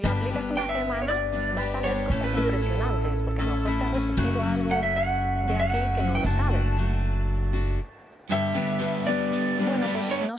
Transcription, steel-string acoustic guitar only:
X:1
M:4/4
L:1/8
Q:1/4=116
K:Glyd
V:1 name="Steel-string acoustic guitar"
[G,,D,G,B,DG] [G,B,DG] [G,B,DG]3 [G,B,DG] [G,B,DG] [G,B,DG] | [A,,E,A,CEA] [A,CEA] [A,CEA]3 [A,CEA] [A,CEA] [A,CEA] | [F,,C,F,A,CF] [F,A,CF] [F,A,CF]3 [F,A,CF] [F,A,CF] [F,A,CF] | [F,A,DF] [A,DF] [F,A,DF]3 [A,DF] z2 |
[G,,D,G,B,DG] [G,B,DG] [G,B,DG] [G,B,DG]2 [G,B,DG] [G,B,DG]2 |]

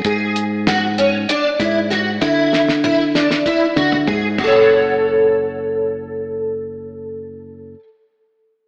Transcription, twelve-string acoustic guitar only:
X:1
M:7/8
L:1/8
Q:1/4=97
K:F#m
V:1 name="Twelve-string acoustic guitar"
G2 F C D E F | E2 E D E F G | [FAcf]6- [FAcf]- | [FAcf]6- [FAcf] |]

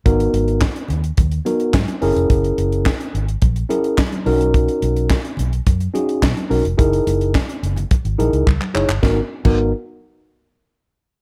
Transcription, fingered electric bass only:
X:1
M:4/4
L:1/16
Q:1/4=107
K:G#m
V:1 name="Fingered electric bass" clef=bass
G,,,2 G,,,3 z D,,2 D,,2 z2 G,, z F,,, ^E,,, | F,,,2 F,,,3 z G,,,2 A,,,2 z4 B,,,2- | B,,,2 B,,,3 z B,,,2 F,,2 z2 B,, z B,,, ^E,,, | F,,,2 F,,,3 z F,,,2 z G,,, A,,, C,, C,, z F,,, =G,,, |
z3 G,,,2 z8 z3 |]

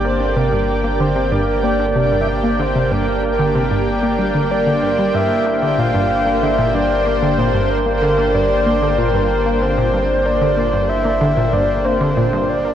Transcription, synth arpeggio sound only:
X:1
M:4/4
L:1/16
Q:1/4=94
K:Gdor
V:1 name="Synth arpeggio sound" clef=bass
B, D, C, G,, z B, D, C, G,, z B, D, C, G,, z B, | D, C, G,, z B, D, C, G,, z B, G, D, G,, D, G,, G, | G,, z B, D, B,, G,, z B, D, B,, G,, z B, D, B,, G,, | z B, D, B,, G,, z B, D, B,, G,, z B, D, B,, G,, z |
B, D, B,, G,, z B, D, B,, G,, z B, D, B,, G,, z B, |]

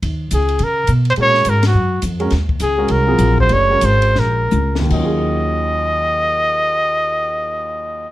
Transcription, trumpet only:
X:1
M:4/4
L:1/8
Q:"Swing" 1/4=190
K:Ebdor
V:1 name="Trumpet"
z2 A2 B2 z c | d2 B G3 z2 | z2 A2 B3 c | d2 c2 B3 z |
e8- | e8 |]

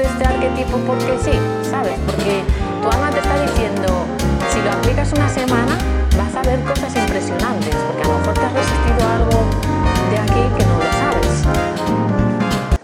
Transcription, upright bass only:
X:1
M:4/4
L:1/8
Q:"Swing" 1/4=188
K:Gphr
V:1 name="Upright bass" clef=bass
E,,4 B,,2- (3B,, C, A,, | =A,,3 z D,,4 | G,,2 F,,2 D,,2 G,,2 | E,,2 _D,, z B,,,2 G,,,2 |
A,,, z B,,,2 C,,2 E,, z | D,,2 F,,2 G,,2 A,,2 | C,2 F,,2 G,,2 C,,2 | =A,,,2 G,,,2 ^F,,,2 A,,,2 |
G,,,2 A,,, z (3B,,, G,,, F,,, D,,2 | F,,2 =A,,2 B,,2 C,2 |]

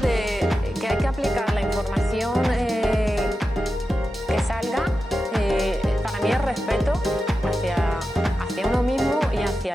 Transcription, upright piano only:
X:1
M:4/4
L:1/16
Q:"Swing 16ths" 1/4=124
K:Fm
V:1 name="Upright piano"
[GAef] z2 [GAef] z3 [GAef] z2 [GAef] z2 [GAef] z2 | [GAef] z2 [GAef] z3 [GAef] z2 [GAef] z2 [GAef] z2 | [Gcdf] z2 [Gcdf] z3 [Gcdf] z2 [Gcdf] z2 [Gcdf] z2 | [GAce] z2 [GAce] z3 [GAce] z2 [GAce] z2 [GAce] z2 |
[GAef] z2 [GAef] z3 [GAef] z2 [GAef] z2 [GAef] z2 |]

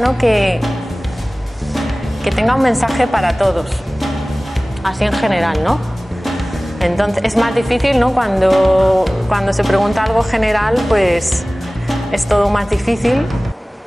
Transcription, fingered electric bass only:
X:1
M:4/4
L:1/16
Q:1/4=107
K:Bbmix
V:1 name="Fingered electric bass" clef=bass
B,,,3 B,,,2 z F,, z A,,,2 z D,,2 z D,,2 | =A,,,2 z D,,2 z D,, z C,, z2 D,,3 D,, z | C,,3 C,,2 z G,, z B,,,2 z F,,2 z E,,2 | G,,2 z C,,2 z C,, z B,,, z2 C,,3 B,,, z |
B,,,3 B,,,2 z F,, z A,,,2 z D,,2 z E,,2 | F,,2 z B,,,2 z B,,, z A,,, z C,,2 B,,,2 A,,,2 |]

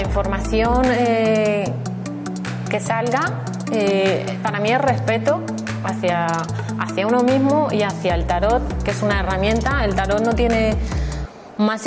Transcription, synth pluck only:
X:1
M:4/4
L:1/8
Q:1/4=149
K:Bm
V:1 name="Synth pluck" clef=bass
[A,,E,A,] A, E A, A,, A, E, E, | B,, F, D F, B,, F, D, D, | B,, F, D F, B,, F, D, D, | A,, A, E A, A,, A, E, E, |
A,, A, E A, A,, A, E, E, | B,, F, D F, B,, F, D, D, | B,, F, D F, B,, F, D, D, |]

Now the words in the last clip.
información eh, que salga, eh, para mí es respeto hacia, hacia uno mismo y hacia el tarot, que es una herramienta. El tarot no tiene más